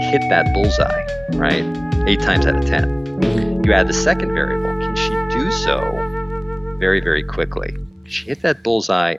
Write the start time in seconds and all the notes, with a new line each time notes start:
Already playing: B2 B3 D#4 A4 F#5
0.03 closed hi-hat
0.22 closed hi-hat
0.46 kick, closed hi-hat
0.64 E1 D5, kick, closed hi-hat
0.90 closed hi-hat
1.07 C#5, closed hi-hat
1.29 E3 B3, closed hi-hat
1.33 F#1 D4 G#4
1.51 snare, closed hi-hat
1.75 G#1, closed hi-hat
1.92 G#1, kick, closed hi-hat
2.20 closed hi-hat
2.33 C#2 C#3 C#4, kick, closed hi-hat
2.38 F4 B4
2.62 closed hi-hat
2.78 kick, closed hi-hat
3.06 closed hi-hat
3.18 F#1 F#3 E4
3.22 A3 G#4, snare, closed hi-hat
3.51 F#3
3.60 E4
3.64 F#1 A4, kick
3.69 G#5
3.78 A4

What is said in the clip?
hit that bullseye right eight times out of 10 Mhm. You add the second variable. Can she do so very, very quickly? Can she hit that bullseye